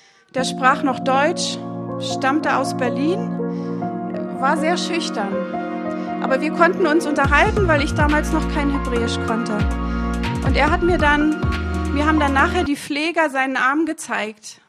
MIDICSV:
0, 0, Header, 1, 7, 480
1, 0, Start_track
1, 0, Key_signature, -5, "minor"
1, 0, Tempo, 428571
1, 435, Time_signature, 4, 2, 24, 8
1, 14183, End_track
2, 0, Start_track
2, 0, Title_t, "Grand piano"
2, 0, Program_c, 0, 0
2, 435, Note_on_c, 0, 77, 95
2, 773, Note_off_c, 0, 77, 0
2, 793, Note_on_c, 0, 75, 72
2, 1007, Note_off_c, 0, 75, 0
2, 1034, Note_on_c, 0, 77, 83
2, 1248, Note_off_c, 0, 77, 0
2, 1276, Note_on_c, 0, 73, 69
2, 2070, Note_off_c, 0, 73, 0
2, 2113, Note_on_c, 0, 72, 87
2, 2327, Note_off_c, 0, 72, 0
2, 2354, Note_on_c, 0, 77, 98
2, 2693, Note_off_c, 0, 77, 0
2, 2713, Note_on_c, 0, 75, 78
2, 2927, Note_off_c, 0, 75, 0
2, 2951, Note_on_c, 0, 77, 71
2, 3166, Note_off_c, 0, 77, 0
2, 3193, Note_on_c, 0, 73, 83
2, 3758, Note_off_c, 0, 73, 0
2, 3793, Note_on_c, 0, 70, 68
2, 4245, Note_off_c, 0, 70, 0
2, 4274, Note_on_c, 0, 77, 101
2, 4613, Note_off_c, 0, 77, 0
2, 4633, Note_on_c, 0, 75, 74
2, 4847, Note_off_c, 0, 75, 0
2, 4871, Note_on_c, 0, 77, 76
2, 5086, Note_off_c, 0, 77, 0
2, 5115, Note_on_c, 0, 73, 69
2, 5910, Note_off_c, 0, 73, 0
2, 5956, Note_on_c, 0, 72, 88
2, 6168, Note_off_c, 0, 72, 0
2, 6199, Note_on_c, 0, 77, 106
2, 6535, Note_off_c, 0, 77, 0
2, 6553, Note_on_c, 0, 75, 83
2, 6767, Note_off_c, 0, 75, 0
2, 6796, Note_on_c, 0, 77, 83
2, 7009, Note_off_c, 0, 77, 0
2, 7035, Note_on_c, 0, 75, 83
2, 7599, Note_off_c, 0, 75, 0
2, 7634, Note_on_c, 0, 70, 69
2, 8085, Note_off_c, 0, 70, 0
2, 8114, Note_on_c, 0, 89, 99
2, 8453, Note_off_c, 0, 89, 0
2, 8473, Note_on_c, 0, 87, 75
2, 8687, Note_off_c, 0, 87, 0
2, 8715, Note_on_c, 0, 89, 85
2, 8928, Note_off_c, 0, 89, 0
2, 8957, Note_on_c, 0, 85, 72
2, 9751, Note_off_c, 0, 85, 0
2, 9794, Note_on_c, 0, 84, 90
2, 10007, Note_off_c, 0, 84, 0
2, 10036, Note_on_c, 0, 89, 100
2, 10374, Note_off_c, 0, 89, 0
2, 10396, Note_on_c, 0, 87, 87
2, 10609, Note_off_c, 0, 87, 0
2, 10635, Note_on_c, 0, 89, 76
2, 10848, Note_off_c, 0, 89, 0
2, 10876, Note_on_c, 0, 85, 90
2, 11439, Note_off_c, 0, 85, 0
2, 11475, Note_on_c, 0, 82, 73
2, 11926, Note_off_c, 0, 82, 0
2, 11956, Note_on_c, 0, 89, 105
2, 12294, Note_off_c, 0, 89, 0
2, 12314, Note_on_c, 0, 87, 77
2, 12528, Note_off_c, 0, 87, 0
2, 12553, Note_on_c, 0, 89, 84
2, 12767, Note_off_c, 0, 89, 0
2, 12795, Note_on_c, 0, 85, 72
2, 13590, Note_off_c, 0, 85, 0
2, 13635, Note_on_c, 0, 84, 93
2, 13848, Note_off_c, 0, 84, 0
2, 13879, Note_on_c, 0, 89, 107
2, 14183, Note_off_c, 0, 89, 0
2, 14183, End_track
3, 0, Start_track
3, 0, Title_t, "Analog synth pad"
3, 0, Program_c, 1, 89
3, 434, Note_on_c, 1, 53, 71
3, 434, Note_on_c, 1, 61, 89
3, 435, Note_on_c, 1, 46, 82
3, 4236, Note_off_c, 1, 46, 0
3, 4236, Note_off_c, 1, 53, 0
3, 4236, Note_off_c, 1, 61, 0
3, 4274, Note_on_c, 1, 63, 76
3, 4274, Note_on_c, 1, 65, 89
3, 4275, Note_on_c, 1, 54, 80
3, 8076, Note_off_c, 1, 54, 0
3, 8076, Note_off_c, 1, 63, 0
3, 8076, Note_off_c, 1, 65, 0
3, 8116, Note_on_c, 1, 58, 83
3, 8116, Note_on_c, 1, 61, 79
3, 8116, Note_on_c, 1, 77, 92
3, 11917, Note_off_c, 1, 58, 0
3, 11917, Note_off_c, 1, 61, 0
3, 11955, Note_on_c, 1, 54, 85
3, 11955, Note_on_c, 1, 63, 76
3, 14183, Note_off_c, 1, 54, 0
3, 14183, Note_off_c, 1, 63, 0
3, 14183, Note_off_c, 1, 77, 0
3, 14183, End_track
4, 0, Start_track
4, 0, Title_t, "Tine electric piano"
4, 0, Program_c, 2, 4
4, 418, Note_on_c, 2, 53, 94
4, 428, Note_on_c, 2, 58, 83
4, 437, Note_on_c, 2, 61, 83
4, 447, Note_on_c, 2, 65, 103
4, 625, Control_c, 2, 64, 127
4, 943, Note_off_c, 2, 53, 0
4, 948, Note_off_c, 2, 58, 0
4, 953, Note_off_c, 2, 61, 0
4, 958, Note_off_c, 2, 65, 0
4, 1143, Note_on_c, 2, 53, 74
4, 1153, Note_on_c, 2, 58, 72
4, 1162, Note_on_c, 2, 61, 65
4, 1171, Note_on_c, 2, 65, 81
4, 1838, Note_off_c, 2, 53, 0
4, 1843, Note_off_c, 2, 58, 0
4, 1848, Note_off_c, 2, 61, 0
4, 1852, Note_off_c, 2, 65, 0
4, 2340, Note_on_c, 2, 53, 90
4, 2350, Note_on_c, 2, 58, 85
4, 2359, Note_on_c, 2, 61, 87
4, 2369, Note_on_c, 2, 65, 109
4, 2865, Note_off_c, 2, 53, 0
4, 2869, Note_off_c, 2, 58, 0
4, 2874, Note_off_c, 2, 61, 0
4, 2879, Note_off_c, 2, 65, 0
4, 3060, Note_on_c, 2, 53, 74
4, 3069, Note_on_c, 2, 58, 68
4, 3079, Note_on_c, 2, 61, 67
4, 3088, Note_on_c, 2, 65, 85
4, 3412, Note_off_c, 2, 53, 0
4, 3417, Note_off_c, 2, 58, 0
4, 3422, Note_off_c, 2, 61, 0
4, 3426, Note_off_c, 2, 65, 0
4, 3545, Note_on_c, 2, 53, 73
4, 3555, Note_on_c, 2, 58, 62
4, 3564, Note_on_c, 2, 61, 66
4, 3574, Note_on_c, 2, 65, 79
4, 4067, Note_off_c, 2, 53, 0
4, 4072, Note_off_c, 2, 58, 0
4, 4077, Note_off_c, 2, 61, 0
4, 4081, Note_off_c, 2, 65, 0
4, 4259, Note_on_c, 2, 54, 89
4, 4269, Note_on_c, 2, 58, 84
4, 4278, Note_on_c, 2, 63, 97
4, 4288, Note_on_c, 2, 65, 113
4, 4290, Control_c, 2, 64, 0
4, 4461, Control_c, 2, 64, 127
4, 4784, Note_off_c, 2, 54, 0
4, 4789, Note_off_c, 2, 58, 0
4, 4793, Note_off_c, 2, 63, 0
4, 4798, Note_off_c, 2, 65, 0
4, 4976, Note_on_c, 2, 54, 73
4, 4985, Note_on_c, 2, 58, 69
4, 4995, Note_on_c, 2, 63, 70
4, 5004, Note_on_c, 2, 65, 76
4, 5675, Note_off_c, 2, 54, 0
4, 5679, Note_off_c, 2, 58, 0
4, 5684, Note_off_c, 2, 63, 0
4, 5689, Note_off_c, 2, 65, 0
4, 6179, Note_on_c, 2, 54, 90
4, 6189, Note_on_c, 2, 58, 83
4, 6199, Note_on_c, 2, 63, 93
4, 6208, Note_on_c, 2, 65, 100
4, 6704, Note_off_c, 2, 54, 0
4, 6709, Note_off_c, 2, 58, 0
4, 6714, Note_off_c, 2, 63, 0
4, 6718, Note_off_c, 2, 65, 0
4, 6901, Note_on_c, 2, 54, 67
4, 6910, Note_on_c, 2, 58, 72
4, 6920, Note_on_c, 2, 63, 70
4, 6929, Note_on_c, 2, 65, 83
4, 7252, Note_off_c, 2, 54, 0
4, 7257, Note_off_c, 2, 58, 0
4, 7262, Note_off_c, 2, 63, 0
4, 7267, Note_off_c, 2, 65, 0
4, 7385, Note_on_c, 2, 54, 77
4, 7394, Note_on_c, 2, 58, 64
4, 7404, Note_on_c, 2, 63, 64
4, 7413, Note_on_c, 2, 65, 79
4, 7907, Note_off_c, 2, 54, 0
4, 7911, Note_off_c, 2, 58, 0
4, 7916, Note_off_c, 2, 63, 0
4, 7921, Note_off_c, 2, 65, 0
4, 8099, Note_on_c, 2, 53, 103
4, 8106, Note_on_c, 2, 58, 87
4, 8113, Note_on_c, 2, 61, 97
4, 8120, Note_on_c, 2, 65, 89
4, 8127, Control_c, 2, 64, 0
4, 8127, Note_on_c, 2, 70, 105
4, 8338, Control_c, 2, 64, 127
4, 8796, Note_off_c, 2, 53, 0
4, 8800, Note_off_c, 2, 58, 0
4, 8803, Note_off_c, 2, 61, 0
4, 8807, Note_off_c, 2, 65, 0
4, 8810, Note_off_c, 2, 70, 0
4, 9303, Note_on_c, 2, 53, 75
4, 9310, Note_on_c, 2, 58, 70
4, 9317, Note_on_c, 2, 61, 68
4, 9324, Note_on_c, 2, 65, 67
4, 9331, Note_on_c, 2, 70, 84
4, 9826, Note_off_c, 2, 53, 0
4, 9829, Note_off_c, 2, 58, 0
4, 9833, Note_off_c, 2, 61, 0
4, 9836, Note_off_c, 2, 65, 0
4, 9840, Note_off_c, 2, 70, 0
4, 10021, Note_on_c, 2, 53, 103
4, 10028, Note_on_c, 2, 58, 85
4, 10035, Note_on_c, 2, 61, 90
4, 10042, Note_on_c, 2, 65, 93
4, 10050, Note_on_c, 2, 70, 107
4, 10545, Note_off_c, 2, 53, 0
4, 10548, Note_off_c, 2, 58, 0
4, 10552, Note_off_c, 2, 61, 0
4, 10556, Note_off_c, 2, 65, 0
4, 10559, Note_off_c, 2, 70, 0
4, 10739, Note_on_c, 2, 53, 73
4, 10746, Note_on_c, 2, 58, 73
4, 10753, Note_on_c, 2, 61, 76
4, 10760, Note_on_c, 2, 65, 71
4, 10767, Note_on_c, 2, 70, 89
4, 11091, Note_off_c, 2, 53, 0
4, 11095, Note_off_c, 2, 58, 0
4, 11098, Note_off_c, 2, 61, 0
4, 11102, Note_off_c, 2, 65, 0
4, 11105, Note_off_c, 2, 70, 0
4, 11220, Note_on_c, 2, 53, 73
4, 11227, Note_on_c, 2, 58, 68
4, 11234, Note_on_c, 2, 61, 67
4, 11241, Note_on_c, 2, 65, 71
4, 11248, Note_on_c, 2, 70, 77
4, 11744, Note_off_c, 2, 53, 0
4, 11748, Note_off_c, 2, 58, 0
4, 11751, Note_off_c, 2, 61, 0
4, 11755, Note_off_c, 2, 65, 0
4, 11758, Note_off_c, 2, 70, 0
4, 11946, Note_on_c, 2, 54, 98
4, 11953, Note_on_c, 2, 58, 94
4, 11961, Note_on_c, 2, 63, 94
4, 11968, Note_on_c, 2, 65, 86
4, 11971, Control_c, 2, 64, 0
4, 11975, Note_on_c, 2, 66, 106
4, 12178, Control_c, 2, 64, 127
4, 12640, Note_off_c, 2, 54, 0
4, 12643, Note_off_c, 2, 58, 0
4, 12647, Note_off_c, 2, 63, 0
4, 12651, Note_off_c, 2, 65, 0
4, 12654, Note_off_c, 2, 66, 0
4, 13139, Note_on_c, 2, 54, 82
4, 13147, Note_on_c, 2, 58, 67
4, 13153, Note_on_c, 2, 63, 68
4, 13160, Note_on_c, 2, 65, 72
4, 13168, Note_on_c, 2, 66, 84
4, 13664, Note_off_c, 2, 54, 0
4, 13668, Note_off_c, 2, 58, 0
4, 13671, Note_off_c, 2, 63, 0
4, 13675, Note_off_c, 2, 65, 0
4, 13678, Note_off_c, 2, 66, 0
4, 13861, Note_on_c, 2, 54, 100
4, 13868, Note_on_c, 2, 58, 91
4, 13875, Note_on_c, 2, 63, 94
4, 13882, Note_on_c, 2, 65, 87
4, 13889, Note_on_c, 2, 66, 110
4, 14183, Note_off_c, 2, 54, 0
4, 14183, Note_off_c, 2, 58, 0
4, 14183, Note_off_c, 2, 63, 0
4, 14183, Note_off_c, 2, 65, 0
4, 14183, Note_off_c, 2, 66, 0
4, 14183, End_track
5, 0, Start_track
5, 0, Title_t, "808-style bass"
5, 0, Program_c, 3, 38
5, 8114, Note_on_c, 3, 34, 109
5, 8345, Note_off_c, 3, 34, 0
5, 8354, Note_on_c, 3, 34, 107
5, 8469, Note_off_c, 3, 34, 0
5, 8474, Note_on_c, 3, 46, 107
5, 8714, Note_on_c, 3, 32, 100
5, 8731, Note_off_c, 3, 46, 0
5, 8834, Note_on_c, 3, 46, 99
5, 8851, Note_off_c, 3, 32, 0
5, 8948, Note_off_c, 3, 46, 0
5, 8955, Note_on_c, 3, 34, 111
5, 10034, Note_on_c, 3, 41, 98
5, 10051, Note_off_c, 3, 34, 0
5, 10376, Note_off_c, 3, 41, 0
5, 10753, Note_on_c, 3, 34, 103
5, 11474, Note_on_c, 3, 49, 98
5, 11491, Note_off_c, 3, 34, 0
5, 11594, Note_on_c, 3, 34, 97
5, 11611, Note_off_c, 3, 49, 0
5, 11708, Note_off_c, 3, 34, 0
5, 11715, Note_on_c, 3, 34, 105
5, 11945, Note_off_c, 3, 34, 0
5, 11955, Note_on_c, 3, 27, 112
5, 12185, Note_off_c, 3, 27, 0
5, 12194, Note_on_c, 3, 27, 109
5, 12309, Note_off_c, 3, 27, 0
5, 12315, Note_on_c, 3, 27, 101
5, 12545, Note_off_c, 3, 27, 0
5, 12796, Note_on_c, 3, 39, 102
5, 14183, Note_off_c, 3, 39, 0
5, 14183, End_track
6, 0, Start_track
6, 0, Title_t, "Swell"
6, 0, Program_c, 4, 103
6, 4274, Note_on_c, 4, 60, 81
6, 8114, Note_off_c, 4, 60, 0
6, 14183, End_track
7, 0, Start_track
7, 0, Title_t, "Drums"
7, 8113, Note_on_c, 9, 42, 71
7, 8114, Note_on_c, 9, 36, 119
7, 8114, Note_on_c, 9, 49, 97
7, 8225, Note_off_c, 9, 42, 0
7, 8226, Note_off_c, 9, 36, 0
7, 8226, Note_off_c, 9, 49, 0
7, 8472, Note_on_c, 9, 42, 73
7, 8474, Note_on_c, 9, 36, 101
7, 8584, Note_off_c, 9, 42, 0
7, 8586, Note_off_c, 9, 36, 0
7, 8837, Note_on_c, 9, 42, 87
7, 8949, Note_off_c, 9, 42, 0
7, 8955, Note_on_c, 9, 36, 91
7, 9067, Note_off_c, 9, 36, 0
7, 9073, Note_on_c, 9, 39, 114
7, 9185, Note_off_c, 9, 39, 0
7, 9311, Note_on_c, 9, 42, 86
7, 9423, Note_off_c, 9, 42, 0
7, 9432, Note_on_c, 9, 42, 89
7, 9544, Note_off_c, 9, 42, 0
7, 9911, Note_on_c, 9, 42, 90
7, 10023, Note_off_c, 9, 42, 0
7, 10033, Note_on_c, 9, 42, 73
7, 10145, Note_off_c, 9, 42, 0
7, 10155, Note_on_c, 9, 37, 72
7, 10267, Note_off_c, 9, 37, 0
7, 10392, Note_on_c, 9, 42, 80
7, 10504, Note_off_c, 9, 42, 0
7, 10753, Note_on_c, 9, 36, 92
7, 10755, Note_on_c, 9, 39, 73
7, 10865, Note_off_c, 9, 36, 0
7, 10867, Note_off_c, 9, 39, 0
7, 10874, Note_on_c, 9, 42, 83
7, 10986, Note_off_c, 9, 42, 0
7, 11352, Note_on_c, 9, 42, 93
7, 11464, Note_off_c, 9, 42, 0
7, 11474, Note_on_c, 9, 39, 127
7, 11586, Note_off_c, 9, 39, 0
7, 11595, Note_on_c, 9, 42, 62
7, 11674, Note_off_c, 9, 42, 0
7, 11674, Note_on_c, 9, 42, 64
7, 11715, Note_on_c, 9, 36, 97
7, 11715, Note_on_c, 9, 37, 98
7, 11754, Note_off_c, 9, 42, 0
7, 11754, Note_on_c, 9, 42, 64
7, 11827, Note_off_c, 9, 36, 0
7, 11827, Note_off_c, 9, 37, 0
7, 11866, Note_off_c, 9, 42, 0
7, 11953, Note_on_c, 9, 42, 73
7, 11955, Note_on_c, 9, 36, 122
7, 12065, Note_off_c, 9, 42, 0
7, 12067, Note_off_c, 9, 36, 0
7, 12313, Note_on_c, 9, 42, 74
7, 12315, Note_on_c, 9, 36, 96
7, 12425, Note_off_c, 9, 42, 0
7, 12427, Note_off_c, 9, 36, 0
7, 12678, Note_on_c, 9, 42, 89
7, 12790, Note_off_c, 9, 42, 0
7, 12796, Note_on_c, 9, 36, 97
7, 12908, Note_off_c, 9, 36, 0
7, 12915, Note_on_c, 9, 39, 119
7, 13027, Note_off_c, 9, 39, 0
7, 13152, Note_on_c, 9, 42, 82
7, 13264, Note_off_c, 9, 42, 0
7, 13272, Note_on_c, 9, 42, 89
7, 13384, Note_off_c, 9, 42, 0
7, 13751, Note_on_c, 9, 42, 90
7, 13863, Note_off_c, 9, 42, 0
7, 13873, Note_on_c, 9, 42, 71
7, 13985, Note_off_c, 9, 42, 0
7, 14183, End_track
0, 0, End_of_file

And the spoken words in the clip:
der sprach noch Deutsch stammte aus Berlin, war sehr schüchtern. Aber wir konnten uns unterhalten, weil ich damals noch kein Hebräisch konnte. Und er hat mir dann, mir haben dann nachher die Pfleger seinen Arm gezeigt.